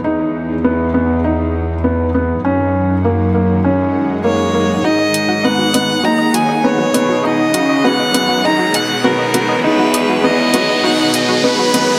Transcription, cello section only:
\new Staff \with { instrumentName = "Cello section" } { \clef bass \time 4/4 \key gis \minor \tempo 4 = 100 e,1 | fis,1 | gis,2 dis,4. b,8~ | b,8 cis4 fis,4 b,4. |
e,2 b,4. fis,8 | }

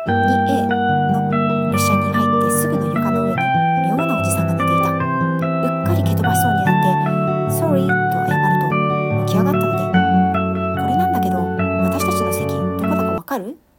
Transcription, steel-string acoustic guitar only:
\new Staff \with { instrumentName = "Steel-string acoustic guitar" } { \time 4/4 \key g \lydian \tempo 4 = 73 << { <g bes e' bes'>8 bes16 bes'8. bes16 bes'8. bes16 bes'8. bes16 bes'16 | r8 c'16 g'8. c'16 g'8. c'16 g'4~ g'16 | <fis a e' fis'>8 a16 fis'8. a16 fis'8. a16 fis'8. a16 fis'16 | <fis a e' a'>8 a16 a'8. a16 a'8. a16 a'8. a16 a'16 | } \\ { g,16 g8. d16 g8. g,16 g8. d16 g8. | c16 e8. g,16 e8. c16 e8. g,16 e16 b,16 c16 | d16 fis8. a,16 fis8. d16 fis8. a,16 fis8. | fis,16 fis8. cis16 fis8. fis,16 fis8. cis16 fis8. | } >> }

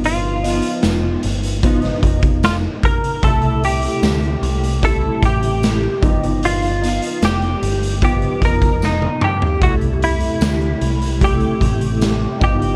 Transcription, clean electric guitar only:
\new Staff \with { instrumentName = "Clean electric guitar" } { \time 4/4 \key c \lydian \tempo 4 = 75 f'4. r4. f'8 bes'8 | a'8 g'4. a'8 g'4. | f'4 g'4 g'8 bes'8 dis'8 g'8 | fis'8 e'4. g'4. g'8 | }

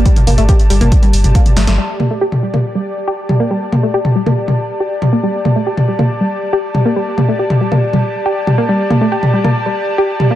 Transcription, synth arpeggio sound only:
\new Staff \with { instrumentName = "Synth arpeggio sound" } { \time 4/4 \key c \dorian \tempo 4 = 139 g16 r16 bes16 a16 g'16 r16 g16 bes16 r16 g16 r8 bes16 r16 a16 a16 | g16 r16 bes16 a16 g'16 r16 g16 bes16 r16 g16 r8 g'16 r16 g16 bes16 | g16 r16 bes16 a16 g'16 r16 g16 bes16 r16 g16 r8 g'16 r16 g16 bes16 | g16 r16 bes16 a16 g'16 r16 g16 bes16 r16 g16 r8 g'16 r16 g16 bes16 |
g16 r16 bes16 a16 g'16 r16 g16 bes16 r16 g16 r8 g'16 r16 g16 bes16 | g16 r16 bes16 a16 g'16 r16 g16 bes16 r16 g16 r8 g'16 r16 g16 bes16 | }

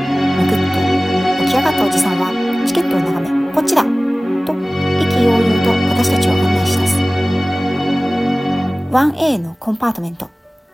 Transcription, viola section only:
\new Staff \with { instrumentName = "Viola section" } { \clef bass \time 3/4 \key fis \major \tempo 4 = 37 << { cis'2. | cis'2. | } \\ { cis16 fis16 ais16 fis16 cis16 fis16 ais16 fis16 cis16 fis16 ais16 fis16 | ais2. | } >> }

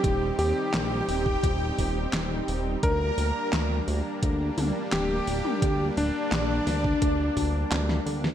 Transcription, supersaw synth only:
\new Staff \with { instrumentName = "Supersaw synth" } { \time 4/4 \key g \phrygian \tempo 4 = 86 <ees g c' ees' g'>1 | <g bes d'>1~ | <g bes d'>1 | }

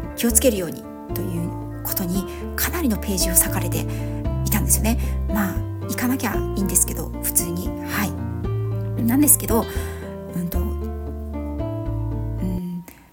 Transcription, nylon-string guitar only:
\new Staff \with { instrumentName = "Nylon-string guitar" } { \time 4/4 \key d \minor \tempo 4 = 114 << { d'8 a4 d'8 f'8 d'4 e'8 | f'8 a4 d'8 e'8 d'8 a8 d'8 | e'8 g4 c'8 e'8 c'8 g8 c'8 | f'8 bes4 d'8 f'8 d'4. |
g'8 g4 c'8 e'16 g'16 c'8 g8 c'8 | f'8 a4 d'8 e'8 d'8 a8 d'8 | } \\ { d,4 d4 a,4 d4 | d,4 d4 a,4 d4 | c4 e4 c4 e4 | bes,4 d4 f,4 c8 bes,8 |
a,4 e4 e,4 e4 | d,4 d4 a,4 d4 | } >> }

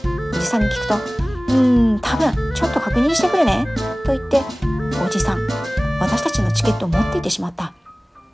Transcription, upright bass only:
\new Staff \with { instrumentName = "Upright bass" } { \clef bass \time 2/4 \tempo 4 = 105 d,4 b,,4 | e,8 gis,8 e,8 d,8 | d,4 b,,4 | a,,4 e,4 |
d,4 a,,4 | d,4 a,,4 | d,8 r4. | }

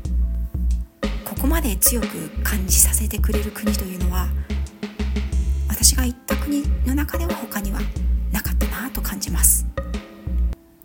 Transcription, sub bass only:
\new Staff \with { instrumentName = "Sub bass" } { \clef bass \time 4/4 \key des \lydian \tempo 4 = 91 bes,,8. bes,,8 r16 aes,,16 r16 bes,,8. bes,,16 r8 c,8 | des,8. des,8 r16 c,16 r16 des,8. des,16 r8 c,8 | des,8. des,8 r16 c,16 r16 des,8. des,16 r8 aes,,8 | bes,,8. bes,,8 r16 aes,,16 r16 bes,,8. bes,,16 r8 bes,,8 | }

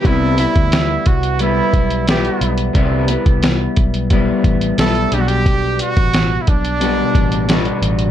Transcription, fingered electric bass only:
\new Staff \with { instrumentName = "Fingered electric bass" } { \clef bass \time 4/4 \key c \lydian \tempo 4 = 89 c,8. d,8. c,4 b,,4 b,,8 | c,8. c,8. b,,4 a,,8 b,,8 b,,8~ | b,,8. a,,8. b,,4 a,,4 a,,8 | }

